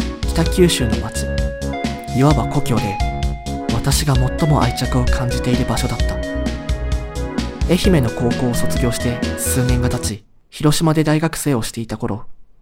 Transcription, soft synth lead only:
0.46 B4
0.81 C#5
1.15 C#5
1.73 F5
2.31 F5
2.77 G#5
3.00 F5
4.16 C#5
4.39 E5
4.62 F#5
4.85 D#5
5.08 C#5
5.31 B4
5.54 D#5
5.77 F#5
5.99 D#5
6.23 D#5
7.84 C#5
8.07 B4
8.31 C#5
8.54 D#5
8.77 E5
9.00 D#5
9.23 C#5
9.46 B4

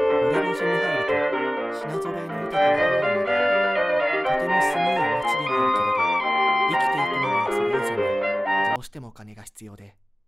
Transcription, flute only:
Already playing: A4
0.35 G4
0.59 A#4
1.08 A4
1.31 G4
2.55 D5
2.79 C5
3.03 D5
3.27 D5
3.77 C5
4.01 D5
4.26 D#5
4.50 G5
4.74 F5
5.00 G5
5.25 G#5
5.49 C6
5.98 A#5
6.24 G5
6.74 G5
6.98 G#5
7.24 A#5
7.48 F4
7.72 G4
7.96 G#4
8.21 D5
8.46 G5

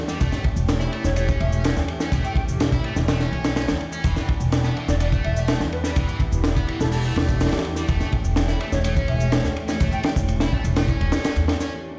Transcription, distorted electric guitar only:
0.08 G3
0.20 A3
0.32 A3
0.80 E4
0.93 A3
1.16 A3
1.29 C#4
2.01 C#4
2.12 A3
2.25 A3
2.73 E4
2.85 A3
3.08 A3
3.21 C#4
3.92 C#4
4.04 E3
4.16 E3
4.64 B3
4.76 E3
5.01 E3
5.12 A3
5.84 G3
5.96 E3
6.08 E3
6.56 B3
6.68 E3
6.92 E3
7.05 A3
7.76 G3
7.88 A3
8.00 A3
8.48 E4
8.60 A3
8.85 A3
8.96 C#4
9.69 C#4
9.81 A3
9.92 A3
10.41 E4
10.53 A3
10.77 A3
10.89 C#4
11.61 C#4

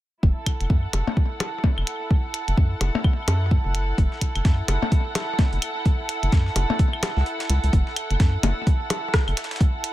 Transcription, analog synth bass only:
0.23 F#1
0.61 F#1
0.70 F#2
0.93 F#1
1.78 F#1
2.48 F#1
2.57 F#2
2.81 F#1
3.28 F#2
3.65 F#1
3.98 F#1
4.36 F#1
4.45 F#2
4.68 F#1
5.53 F#1
6.23 F#1
6.32 F#2
6.56 F#1
7.17 C#2
7.50 C#2
7.64 C#2
7.73 F#1
8.11 F#1
8.20 F#2
8.43 F#1
9.28 F#1

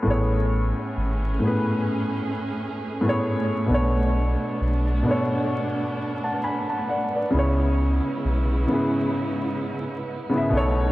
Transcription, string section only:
0.06 A3 C#4 G#4
3.69 B3 D4
7.33 C#3 G#3 E4
10.52 A3 D#4

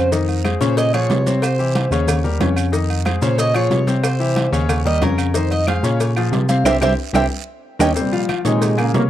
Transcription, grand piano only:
0.12 D#3 D#4 D#5
0.44 G#3 G#4 C5
0.61 C#3 C#4 C#5
0.93 F3 F4 G#4
1.26 C3 C4 C5
1.59 E3 E4 G4
1.92 C#3 C#4 C#5
2.24 G3 G4 A#4
2.40 C#3 C#4 C#5
2.72 D#3 D#4 D#5
3.06 G#3 G#4 C5
3.22 C#3 C#4 C#5
3.55 F3 F4 G#4
3.87 C3 C4 C5
4.20 E3 E4 G4
4.52 C#3 C#4 C#5
4.85 G3 G4 A#4
5.02 C#3 C#4 C#5
5.35 D#3 D#4 D#5
5.68 G#3 G#4 C5
5.84 C#3 C#4 C#5
6.17 F3 F4 G#4
6.49 C3 C4 C5
6.66 C4 E4 G4
6.81 C4 E4 G4
7.13 C4 E4 G4
7.79 C#4 D#4 G4
7.95 C3 C4 C5
8.12 F3 F4 F5
8.45 D#3 D#4 C#5
8.77 G#3 G#4 G#5
8.94 C#3 C#4 C#5

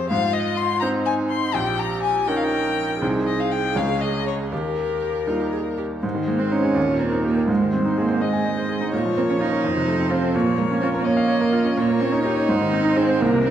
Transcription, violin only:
0.10 F5
0.34 D#5
0.57 C6
0.80 A#5
1.06 G#5
1.29 C6
1.55 G5
1.79 A#5
2.03 G#5
2.28 G5
2.36 F5
2.43 G5
3.27 D#5
3.40 F5
3.52 G5
3.77 F5
4.01 D#5
4.27 C#5
4.53 A#4
6.04 C5
6.77 A#4
7.49 C5
8.22 D#5
8.93 C#5
9.64 C5
10.35 C#5
11.04 D#5
11.77 C#5
12.48 C5
13.21 A#4

